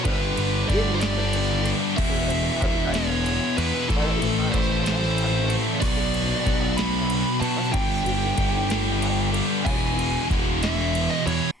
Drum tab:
CC |------|x-----|------|x-----|
RD |xxxxxx|-xxxxx|xxxxxx|-xxxxx|
SD |---o--|---o--|---o--|---o--|
BD |o-o---|o-o---|o-o---|o-o---|

CC |------|x-----|
RD |xxxxxx|-xxxxx|
SD |---o--|---o--|
BD |o-o---|o-o---|